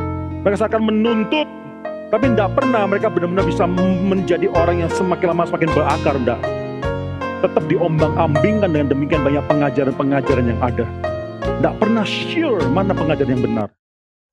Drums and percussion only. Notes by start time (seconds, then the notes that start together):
2.23 kick, closed hi-hat
2.62 closed hi-hat
3.01 closed hi-hat
3.39 kick, cross-stick, closed hi-hat
3.78 closed hi-hat
4.17 closed hi-hat
4.55 kick, closed hi-hat
4.94 closed hi-hat
5.31 closed hi-hat
5.70 kick, cross-stick, closed hi-hat
6.08 closed hi-hat
6.46 closed hi-hat
6.84 kick, closed hi-hat
7.22 closed hi-hat
7.60 closed hi-hat
7.98 kick, cross-stick, closed hi-hat
8.37 closed hi-hat
8.75 closed hi-hat
9.13 kick, closed hi-hat
9.52 closed hi-hat
9.91 closed hi-hat
10.28 kick, cross-stick, closed hi-hat
10.68 closed hi-hat
11.06 closed hi-hat
11.44 kick, closed hi-hat
11.83 closed hi-hat
12.21 closed hi-hat
12.59 kick, cross-stick, closed hi-hat
12.98 closed hi-hat
13.36 closed hi-hat